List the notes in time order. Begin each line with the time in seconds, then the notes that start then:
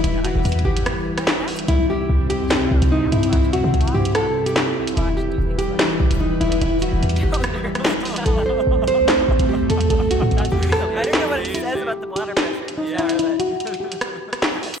Already playing: E3 G3 E4 B4
0.04 E1 E4, closed hi-hat
0.24 F#4, closed hi-hat
0.35 E1
0.45 E2, closed hi-hat
0.52 closed hi-hat
0.59 closed hi-hat
0.65 G1 G4
0.77 closed hi-hat
0.86 cross-stick, closed hi-hat
1.18 cross-stick, closed hi-hat
1.27 snare, clap
1.48 open hi-hat
1.59 closed hi-hat
1.68 C2 C3 C4 E4, closed hi-hat
1.90 G4
2.09 C2
2.30 G4, closed hi-hat
2.41 G2
2.51 snare, clap, closed hi-hat
2.56 C2
2.71 C2
2.82 C2, closed hi-hat
2.92 D#4
3.03 C3
3.12 G2 E4, closed hi-hat
3.23 closed hi-hat
3.32 C2 E4, closed hi-hat
3.53 G2 F#4, closed hi-hat
3.64 C3
3.74 C2, closed hi-hat
3.81 closed hi-hat
3.88 closed hi-hat
3.94 G2 G4
4.05 closed hi-hat
4.15 A4, cross-stick, closed hi-hat
4.46 G4, closed hi-hat
4.56 snare, clap
4.77 B1
4.87 closed hi-hat
4.97 E1 E3 G3 E4 B4, closed hi-hat
5.17 G4
5.38 E1
5.58 G4, closed hi-hat
5.70 G1
5.79 snare, clap, closed hi-hat
6.00 B1
6.11 E1, closed hi-hat
6.20 D#4
6.41 E1 E4, closed hi-hat
6.52 closed hi-hat
6.61 E1 E4, closed hi-hat
6.82 F#4, closed hi-hat
6.93 E1
7.03 E2, closed hi-hat
7.09 closed hi-hat
7.16 closed hi-hat
7.23 G1 G4
7.34 closed hi-hat
7.44 cross-stick, closed hi-hat
7.75 cross-stick, closed hi-hat
7.85 snare, clap
8.05 open hi-hat
8.16 closed hi-hat
8.26 A1 A3 C4 A4, closed hi-hat
8.46 C5
8.67 A1
8.88 C5, closed hi-hat
8.98 E2
9.08 snare, clap, closed hi-hat
9.13 A1
9.29 A1
9.39 A1, closed hi-hat
9.49 G4
9.60 A2
9.70 E2 A4, closed hi-hat
9.81 closed hi-hat
9.90 A1 A4, closed hi-hat
10.11 E2 F#4, closed hi-hat
10.22 A2
10.31 A1, closed hi-hat
10.38 closed hi-hat
10.45 closed hi-hat
10.52 E2 G4
10.63 closed hi-hat
10.72 A4, cross-stick, closed hi-hat
11.04 G4, closed hi-hat
11.13 snare, clap
11.34 G1
11.45 closed hi-hat
11.54 E4, closed hi-hat
11.75 G4
12.16 G4, closed hi-hat
12.37 snare, clap, closed hi-hat
12.68 closed hi-hat
12.78 D#4
12.98 E4, closed hi-hat
13.09 closed hi-hat
13.19 E4, closed hi-hat
13.40 F#4, closed hi-hat
13.60 closed hi-hat
13.67 closed hi-hat
13.74 closed hi-hat
13.80 G4
13.92 closed hi-hat
14.01 cross-stick, closed hi-hat
14.33 cross-stick, closed hi-hat
14.42 snare, clap
14.63 open hi-hat
14.74 closed hi-hat